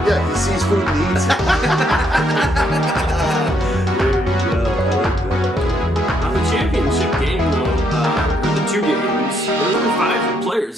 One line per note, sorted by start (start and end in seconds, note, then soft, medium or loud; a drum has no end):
0.00 0.34 G#3 medium
0.00 0.34 B3 medium
0.00 0.34 E4 medium
0.00 0.34 F#4 medium
0.09 0.26 E2 loud
0.35 0.52 F#1 loud
0.35 0.56 F#3 medium
0.35 0.56 A#3 medium
0.35 0.56 C#4 medium
0.35 0.56 F#4 loud
0.61 0.78 F#2 medium
0.61 0.89 F#3 medium
0.61 0.89 A#3 medium
0.61 0.89 C#4 medium
0.61 0.89 E4 medium
0.87 1.04 F#1 loud
0.87 clap loud
1.00 1.28 F#3 medium
1.00 1.28 A#3 medium
1.00 1.28 C#4 medium
1.00 1.28 F#4 loud
1.13 1.30 F#2 medium
1.39 1.56 D#2 loud
1.39 3.46 D#3 medium
1.39 1.67 G3 medium
1.39 3.46 G3 medium
1.39 3.46 A#3 medium
1.39 1.67 A#3 medium
1.39 1.67 D#4 medium
1.39 3.46 G4 medium
1.39 1.51 G4 loud
1.39 1.67 G4 loud
1.39 kick loud
1.39 crash medium
1.52 1.64 A#4 medium
1.52 closed hi-hat medium
1.65 1.82 D#3 loud
1.78 2.06 G3 medium
1.78 2.06 A#3 medium
1.78 2.06 D#4 medium
1.78 2.06 G4 medium
1.78 1.90 G5 medium
1.78 closed hi-hat medium
1.91 2.08 D#2 loud
1.91 2.03 G6 medium
1.91 kick loud
1.91 clap loud
2.04 2.16 G5 medium
2.04 closed hi-hat medium
2.17 2.35 D#3 medium
2.17 2.45 G3 medium
2.17 2.45 A#3 medium
2.17 2.45 D#4 medium
2.17 2.45 A#4 loud
2.31 closed hi-hat medium
2.43 2.60 D#2 loud
2.43 2.55 G4 medium
2.43 kick loud
2.56 3.03 G3 medium
2.56 3.03 A#3 medium
2.56 3.03 D#4 medium
2.56 3.03 G4 medium
2.56 2.69 A#4 medium
2.56 closed hi-hat medium
2.70 2.87 D#3 loud
2.70 2.82 D#5 medium
2.83 2.95 G5 medium
2.83 closed hi-hat medium
2.96 3.24 D#2 loud
2.96 kick loud
2.96 clap loud
3.09 closed hi-hat medium
3.21 3.50 D#3 medium
3.21 3.40 G3 medium
3.21 3.40 A#3 medium
3.21 3.40 D#4 medium
3.21 3.40 A#4 loud
3.21 3.34 D#5 medium
3.35 3.47 A#4 medium
3.35 closed hi-hat medium
3.48 3.65 F#1 loud
3.48 5.55 C#3 medium
3.48 3.75 F#3 medium
3.48 5.55 F#3 medium
3.48 3.75 B3 medium
3.48 7.62 B3 medium
3.48 3.76 C#4 medium
3.48 3.60 F#4 loud
3.48 3.76 F#4 medium
3.48 5.55 F#4 medium
3.48 kick loud
3.61 3.73 B4 medium
3.61 closed hi-hat medium
3.74 3.91 F#2 loud
3.87 4.15 F#3 medium
3.87 4.15 B3 medium
3.87 4.15 C#4 medium
3.87 4.15 F#4 medium
3.87 3.99 F#5 medium
3.87 closed hi-hat medium
4.00 4.17 F#1 loud
4.00 4.12 F#6 medium
4.00 kick loud
4.00 clap loud
4.13 4.25 F#5 medium
4.13 closed hi-hat medium
4.26 4.43 F#2 medium
4.26 4.54 F#3 medium
4.26 4.54 B3 medium
4.26 4.54 C#4 medium
4.26 4.54 F#4 loud
4.40 closed hi-hat medium
4.52 4.69 F#1 loud
4.52 4.64 F#4 medium
4.52 kick loud
4.65 5.11 F#3 medium
4.65 5.11 B3 medium
4.65 5.12 C#4 medium
4.65 5.12 G#4 medium
4.65 4.77 B4 medium
4.65 closed hi-hat medium
4.78 4.95 F#2 loud
4.78 4.90 C#5 medium
4.92 5.03 F#5 medium
4.92 closed hi-hat medium
5.04 5.21 F#1 loud
5.04 kick loud
5.04 clap loud
5.17 closed hi-hat medium
5.31 5.48 F#2 loud
5.31 5.49 F#3 medium
5.31 5.49 B3 medium
5.31 5.49 C#4 medium
5.31 5.49 F#4 loud
5.31 5.43 C#5 medium
5.44 5.56 B4 medium
5.44 closed hi-hat medium
5.57 5.74 E1 loud
5.57 7.63 E3 medium
5.57 5.84 G#3 medium
5.57 7.63 G#3 medium
5.57 5.84 B3 medium
5.57 5.84 E4 medium
5.57 5.69 G#4 loud
5.57 7.63 G#4 medium
5.57 5.84 G#4 loud
5.57 kick loud
5.69 5.82 B4 medium
5.69 closed hi-hat medium
5.83 6.00 E2 loud
5.96 6.23 G#3 medium
5.96 6.23 B3 medium
5.96 6.24 E4 medium
5.96 6.24 G#4 medium
5.96 6.08 G#5 medium
5.96 closed hi-hat medium
6.09 6.26 E1 medium
6.09 6.21 G#6 medium
6.09 kick loud
6.09 clap loud
6.22 6.34 G#5 medium
6.22 closed hi-hat medium
6.35 6.52 E2 medium
6.35 6.62 G#3 medium
6.35 6.62 B3 medium
6.35 6.63 E4 medium
6.35 6.63 G#4 loud
6.48 closed hi-hat medium
6.61 6.88 E1 loud
6.61 6.73 G#4 medium
6.61 kick loud
6.74 7.20 G#3 medium
6.74 7.20 B3 medium
6.74 7.20 E4 medium
6.74 7.20 G#4 medium
6.74 6.86 B4 medium
6.74 closed hi-hat medium
6.87 7.04 E2 loud
6.87 6.99 E5 medium
7.00 7.12 G#5 medium
7.00 closed hi-hat medium
7.13 7.30 E1 loud
7.13 kick loud
7.13 clap loud
7.26 closed hi-hat medium
7.39 7.56 E2 loud
7.39 7.57 G#3 medium
7.39 7.58 B3 medium
7.39 7.58 E4 medium
7.39 7.58 G#4 medium
7.39 7.51 E5 medium
7.52 7.64 B4 medium
7.52 closed hi-hat medium
7.65 7.82 D#2 loud
7.65 9.72 D#3 medium
7.65 7.93 G3 medium
7.65 9.72 G3 medium
7.65 7.93 A#3 medium
7.65 9.72 A#3 medium
7.65 7.93 D#4 medium
7.65 7.77 G4 loud
7.65 7.93 G4 loud
7.65 9.72 G4 medium
7.65 kick loud
7.78 7.90 A#4 medium
7.78 closed hi-hat medium
7.91 8.08 D#3 loud
7.91 open hi-hat medium
8.04 8.32 G3 medium
8.04 8.32 A#3 medium
8.04 8.32 D#4 medium
8.04 8.32 A#4 medium
8.04 8.16 G5 medium
8.04 clap medium
8.04 closed hi-hat medium
8.17 8.34 D#2 medium
8.17 8.29 G6 medium
8.17 kick loud
8.17 clap loud
8.30 8.42 G5 medium
8.30 closed hi-hat medium
8.43 8.61 D#3 loud
8.43 8.71 G3 medium
8.43 8.71 A#3 medium
8.43 8.71 D#4 medium
8.43 8.71 A#4 loud
8.43 open hi-hat medium
8.57 closed hi-hat medium
8.70 8.82 G4 medium
8.70 reverse cymbal medium
8.82 9.29 G3 medium
8.82 9.29 A#3 medium
8.82 9.29 D#4 medium
8.82 9.29 G4 loud
8.82 8.95 A#4 medium
8.96 9.08 D#5 medium
9.09 9.21 G5 medium
9.48 9.66 G3 medium
9.48 9.66 A#3 medium
9.48 9.66 D#4 medium
9.48 9.67 G4 loud
9.48 9.60 D#5 medium
9.61 9.73 A#4 medium
9.74 10.51 C#3 medium
9.74 10.29 A#3 medium
9.74 10.51 A#3 medium
9.74 10.29 C#4 medium
9.74 10.51 C#4 medium
9.74 10.29 D#4 medium
9.74 10.51 F#4 medium
9.74 10.29 F#4 medium
9.74 10.29 A#4 loud
9.74 downlifter medium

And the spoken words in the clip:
Yeah, he sees food and he eats it. There you go. I like that. Oh my god. On the championship game, though, uh, or the two games, there was only five players